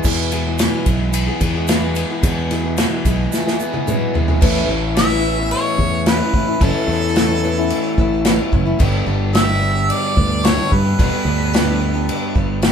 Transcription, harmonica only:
4.96 5.48 E5 loud
5.52 6.03 C#5 loud
6.08 6.64 B4 loud
6.63 8.26 A4 medium
9.35 9.92 E5 loud
9.90 10.47 D5 loud
10.45 10.74 C#5 loud
10.73 12.63 B4 loud

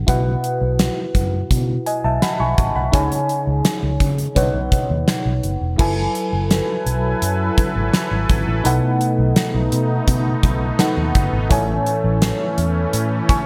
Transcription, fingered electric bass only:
0.08 0.35 B1 loud
0.61 0.88 B1 medium
1.15 1.42 F#2 medium
1.51 1.78 B2 medium
2.04 2.18 B1 medium
2.40 2.53 B1 medium
2.58 2.71 A1 medium
2.76 2.89 B1 medium
2.93 3.07 C#2 loud
3.47 3.61 C#2 medium
3.83 3.96 C#2 medium
4.00 4.27 C#3 medium
4.36 4.50 B1 medium
4.54 4.68 B1 medium
4.90 5.03 D#2 medium
5.26 5.39 B1 medium
5.43 5.57 F#1 medium
5.61 5.75 E1 medium
5.79 6.06 F#1 loud
6.33 6.60 F#1 medium
6.86 7.13 B1 medium
7.22 7.49 F#2 medium
7.76 7.89 G#1 medium
8.11 8.25 G#1 medium
8.30 8.43 G#1 medium
8.47 8.61 A1 medium
8.65 8.78 B1 loud
9.19 9.32 B1 medium
9.54 9.68 B1 medium
9.72 9.99 B2 medium
10.08 10.35 B2 medium
10.43 10.70 B1 medium
10.97 11.10 D#2 medium
11.15 11.29 F#1 medium
11.33 11.46 G#1 medium
11.51 11.77 A1 loud
12.04 12.31 A1 loud
12.58 12.85 E2 medium
12.93 13.20 A2 loud

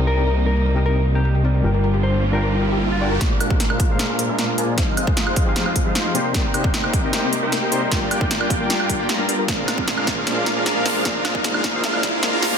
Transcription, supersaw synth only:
3.21 3.48 G#3 medium
3.21 3.48 D4 medium
3.21 3.48 F4 medium
3.21 3.48 A#4 medium
3.21 3.48 F5 medium
3.51 3.68 G#3 medium
3.51 3.68 D4 medium
3.51 3.68 F4 medium
3.51 3.68 A#4 medium
3.51 3.68 F5 medium
3.70 3.97 G#3 medium
3.70 3.97 D4 medium
3.70 3.97 F4 medium
3.70 3.97 A#4 medium
3.70 3.97 F5 loud
3.99 4.16 G#3 medium
3.99 4.16 D4 medium
3.99 4.16 F4 medium
3.99 4.16 A#4 medium
3.99 4.16 F5 medium
4.29 4.56 G#3 medium
4.29 4.56 D4 medium
4.29 4.56 F4 medium
4.29 4.56 A#4 medium
4.29 4.56 F5 medium
4.58 4.69 G#3 medium
4.58 4.69 D4 medium
4.58 4.69 F4 medium
4.58 4.69 A#4 medium
4.58 4.69 G#5 medium
4.78 5.05 G#3 medium
4.78 5.05 D#4 medium
4.78 5.05 F4 medium
4.78 5.05 C5 medium
4.78 5.05 F5 loud
5.07 5.25 D#4 medium
5.07 5.25 F4 medium
5.07 5.25 C5 medium
5.07 5.25 F5 medium
5.27 5.54 G#3 medium
5.27 5.54 D#4 medium
5.27 5.54 F4 medium
5.27 5.54 C5 medium
5.27 5.54 F5 loud
5.56 5.73 G#3 medium
5.56 5.73 D#4 medium
5.56 5.73 F4 medium
5.56 5.73 C5 medium
5.56 5.73 F5 medium
5.86 6.13 G#3 medium
5.86 6.13 D#4 medium
5.86 6.13 F4 medium
5.86 6.13 C5 medium
5.86 6.13 F5 medium
6.15 6.26 A#3 medium
6.15 6.26 D#4 medium
6.15 6.26 G4 medium
6.15 6.26 C5 medium
6.15 6.26 C6 medium
6.64 6.82 D#4 medium
6.64 6.82 G4 medium
6.64 6.82 C5 medium
6.64 6.82 G5 medium
6.84 7.11 A#3 medium
6.84 7.11 D#4 medium
6.84 7.11 G4 medium
6.84 7.11 C5 medium
6.84 7.11 G5 loud
7.13 7.30 A#3 medium
7.13 7.30 D#4 medium
7.13 7.30 G4 medium
7.13 7.30 C5 medium
7.13 7.30 G5 medium
7.43 7.70 A#3 medium
7.43 7.70 D#4 medium
7.43 7.70 G4 medium
7.43 7.70 C5 medium
7.43 7.70 G5 medium
7.72 7.83 A#3 medium
7.72 7.83 D#4 medium
7.72 7.83 G4 medium
7.72 7.83 C5 medium
7.72 7.83 C6 medium
7.91 8.19 A#3 medium
7.91 8.19 F4 medium
7.91 8.19 G4 medium
7.91 8.19 D5 medium
8.21 8.38 A#3 medium
8.21 8.38 F4 medium
8.21 8.38 G4 medium
8.21 8.38 D5 medium
8.21 8.38 G5 medium
8.41 8.68 A#3 medium
8.41 8.68 F4 medium
8.41 8.68 G4 medium
8.41 8.68 D5 medium
8.41 8.68 G5 loud
8.70 8.87 A#3 medium
8.70 8.87 F4 medium
8.70 8.87 G4 medium
8.70 8.87 D5 medium
8.70 8.87 G5 medium
8.99 9.07 A#3 loud
8.99 9.07 F4 medium
8.99 9.07 G4 medium
8.99 9.07 D5 medium
8.99 9.07 G5 loud
9.09 9.20 A#3 medium
9.09 9.20 F4 medium
9.09 9.20 G4 medium
9.09 9.20 D5 medium
9.09 9.20 A#5 medium
9.48 9.76 G#3 medium
9.48 9.76 D4 medium
9.48 9.76 F4 medium
9.48 9.76 A#4 medium
9.48 9.76 F5 medium
9.78 9.95 G#3 medium
9.78 9.95 D4 medium
9.78 9.95 F4 medium
9.78 9.95 A#4 medium
9.78 9.95 F5 medium
9.98 10.25 G#3 medium
9.98 10.25 D4 medium
9.98 10.25 F4 medium
9.98 10.25 A#4 medium
9.98 10.25 F5 medium
10.27 10.54 G#3 medium
10.27 10.54 D4 medium
10.27 10.54 F4 medium
10.27 10.54 A#4 medium
10.27 10.54 F5 medium
10.56 10.74 G#3 medium
10.56 10.74 D4 medium
10.56 10.74 F4 medium
10.56 10.74 A#4 medium
10.56 10.74 F5 medium
10.76 11.03 G#3 medium
10.76 11.03 D4 medium
10.76 11.03 F4 medium
10.76 11.03 A#4 medium
10.76 11.03 F5 loud
11.05 11.32 G#3 medium
11.05 11.32 D4 medium
11.05 11.32 F4 medium
11.05 11.32 A#4 medium
11.05 11.32 F5 medium
11.35 11.52 G#3 medium
11.35 11.52 D4 medium
11.35 11.52 F4 medium
11.35 11.52 A#4 medium
11.35 11.52 F5 medium
11.55 11.81 G#3 medium
11.55 11.81 D4 medium
11.55 11.81 F4 medium
11.55 11.81 A#4 medium
11.55 11.81 F5 loud
11.84 12.11 G#3 medium
11.84 12.11 D4 medium
11.84 12.11 F4 medium
11.84 12.11 A#4 medium
11.84 12.11 F5 loud
12.13 12.31 G#3 medium
12.13 12.31 D4 medium
12.13 12.31 F4 medium
12.13 12.31 A#4 medium
12.13 12.31 F5 medium
12.33 12.57 G#3 loud
12.33 12.57 D4 medium
12.33 12.57 F4 medium
12.33 12.57 A#4 medium
12.33 12.57 F5 loud

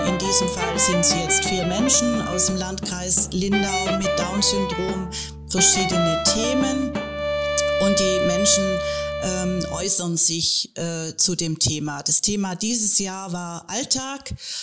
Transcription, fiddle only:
0.07 0.22 C5 loud
0.23 0.55 B4 loud
0.58 0.64 A4 medium
0.63 0.68 G4 medium
0.63 0.74 A4 medium
0.75 0.94 C5 loud
0.92 1.12 D5 loud
1.10 1.27 F#5 medium
1.28 1.44 G5 loud
1.45 1.64 F#5 loud
1.62 1.80 E5 medium
1.81 1.88 D5 loud
1.87 1.94 C5 medium
1.93 2.48 D5 medium
3.52 3.68 G5 loud
3.70 3.85 F#5 loud
3.86 3.94 E5 loud
4.04 4.23 D5 medium
4.21 4.30 C5 medium
4.31 4.39 C5 medium
4.38 4.72 B4 medium
4.71 4.89 A4 medium
5.57 5.73 G5 loud
5.74 5.91 F#5 loud
5.92 6.29 E5 loud
6.27 6.36 D5 medium
6.37 6.45 E5 medium
6.44 6.82 D5 medium
6.94 9.76 D5 loud

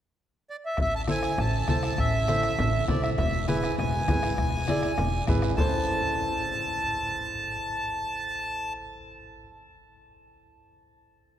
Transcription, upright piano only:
1.08 1.29 E4 medium
1.08 1.29 A4 medium
1.08 1.29 C5 medium
1.68 1.89 E4 medium
1.68 1.89 A4 medium
1.68 1.90 C5 medium
2.28 2.49 E4 medium
2.28 2.49 A4 medium
2.28 2.49 C5 medium
2.88 3.09 E4 medium
2.88 3.09 A4 medium
2.88 3.09 C5 medium
3.48 3.69 E4 medium
3.48 3.69 G#4 medium
3.48 3.69 B4 medium
4.08 4.29 E4 medium
4.08 4.29 G#4 medium
4.08 4.30 B4 medium
4.68 4.89 E4 medium
4.68 4.89 G#4 medium
4.68 4.89 D5 loud
5.28 5.49 E4 medium
5.28 5.49 G#4 medium
5.28 5.49 B4 medium
5.56 9.43 E4 medium
5.56 9.44 A4 medium
5.60 9.45 C5 medium

